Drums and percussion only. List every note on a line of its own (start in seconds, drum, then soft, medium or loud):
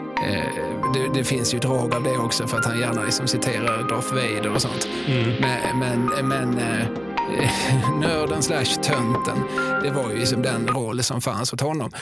0.17 finger snap loud
1.92 finger snap loud
3.45 open hi-hat medium
3.67 finger snap loud
4.55 kick loud
4.55 closed hi-hat medium
4.77 closed hi-hat medium
4.99 closed hi-hat medium
5.21 closed hi-hat medium
5.42 finger snap loud
5.42 closed hi-hat medium
5.64 kick medium
5.64 closed hi-hat medium
5.86 closed hi-hat medium
6.08 closed hi-hat medium
6.30 closed hi-hat medium
6.52 closed hi-hat medium
6.74 closed hi-hat medium
6.96 closed hi-hat medium
7.18 finger snap loud
7.18 closed hi-hat medium
7.40 kick loud
7.40 closed hi-hat medium
7.62 closed hi-hat medium
7.83 closed hi-hat medium
8.05 kick loud
8.05 closed hi-hat medium
8.27 closed hi-hat medium
8.49 closed hi-hat medium
8.71 closed hi-hat medium
8.93 finger snap loud
8.93 closed hi-hat medium
9.15 kick medium
9.15 closed hi-hat medium
9.37 closed hi-hat medium
9.59 closed hi-hat medium
9.81 closed hi-hat medium
10.03 closed hi-hat medium
10.24 closed hi-hat medium
10.46 open hi-hat medium
10.68 finger snap loud
10.68 closed hi-hat medium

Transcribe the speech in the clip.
Eh, det, det, finns ju drag av det också för att han gärna liksom citerar Darth Vader och sånt. Mm. Men, men, men eh, nörden slash tönten, det var ju liksom den roll som fanns åt honom.